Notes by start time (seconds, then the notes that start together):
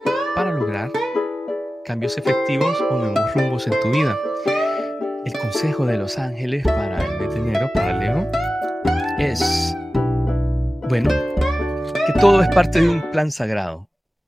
0.05 E4 G#4 B4 D5
0.38 E4 G#4 D5
0.60 E4 G#4 B4 D5
0.94 B4
1.14 E4 G#4 B4 D5
1.48 E4 G#4 D5
2.02 E4 G#4 D5
2.25 E4 G4 A4 C5
2.61 D5
2.79 E4 G4 A4 C5
3.04 C5
3.16 E5
3.36 E4 G4 A4 C5 D5
3.68 E4 A4 C5
3.93 D5
4.23 E4 A4 C5
4.46 D4 G4 A4 D5 D#5
4.65 E5
4.77 D4 A4 D5
5.01 D4 G4 A4 D5
5.34 D5
5.54 E4 F#4 A4 D5
5.87 E4 F#4 D5
6.65 D2 E4 F#4 A4 D5 E5
6.97 D2 E4 F#4 D5
7.20 E4 F#4 A4 D5
7.44 C5
7.55 E5
7.75 A1 E4 F#4 A4 D5 F#5
8.08 E4 F#4 D5
8.21 E5
8.33 F#5
8.61 E4 F#4 D5
8.84 E2 D4 E4 G4 B4 A5
9.16 E2 D4 E4 B4
9.39 D4 E4 G4 B4 G5
9.78 F#5
9.95 B1 D4 E4 G4 B4
10.27 D4 E4 B4
10.82 D4 E4 B4
11.04 D2 D4 F#4 A4 D5
11.09 C5
11.37 D2 D4 F#4 D5
11.41 D5
11.59 D4 F#4 A4 D5
11.95 E5
12.15 A1 D4 F#4 A4 D5 F#5
12.47 D4 F#4 D5
12.52 D5
12.75 A4
13.02 D4 F#4 D5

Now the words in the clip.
para lograr cambios efectivos o nuevos rumbos en tu vida. El consejo de los ángeles para el mes de enero, para Leo, es, bueno, que todo es parte de un plan sagrado